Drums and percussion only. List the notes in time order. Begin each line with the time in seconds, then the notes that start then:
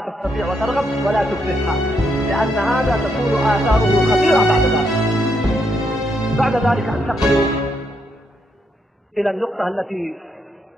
0.24 taiko
1.12 taiko
1.98 taiko
2.84 taiko
3.71 taiko
4.57 taiko
5.44 taiko
5.74 taiko mid
6.33 taiko mid
6.63 taiko low-mid
6.92 taiko low
7.22 taiko